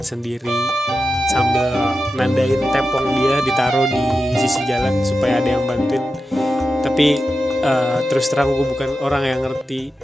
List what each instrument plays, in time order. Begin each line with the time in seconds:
0.45 fiddle D5
0.87 steel-string acoustic guitar C3, fiddle G5
1.30 steel-string acoustic guitar C4 D4 D#4 G4
1.54 fiddle D#5
1.72 steel-string acoustic guitar C4 D4 D#4 G4, fiddle D5
2.17 steel-string acoustic guitar G2, fiddle C5
2.61 steel-string acoustic guitar C4 D4 D#4 G4, fiddle D5
3.04 steel-string acoustic guitar C4 D4 D#4 G4, fiddle D5
3.48 steel-string acoustic guitar C3, fiddle G5
3.71 fiddle F5
3.91 steel-string acoustic guitar C4 D4 D#4 G4, fiddle D#5
4.34 steel-string acoustic guitar C4 D4 D#4 G4, fiddle F5
4.60 fiddle G5
4.81 steel-string acoustic guitar G2, fiddle C5
5.27 steel-string acoustic guitar C4 D4 D#4 G4
5.77 steel-string acoustic guitar C4 D4 D#4 G4
6.31 steel-string acoustic guitar C4 D4, fiddle C5
6.35 steel-string acoustic guitar D#4 G4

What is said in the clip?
sendiri sambil nandain tepong dia ditaruh di sisi jalan supaya ada yang bantuin tapi uh, terus terang gue bukan orang yang ngerti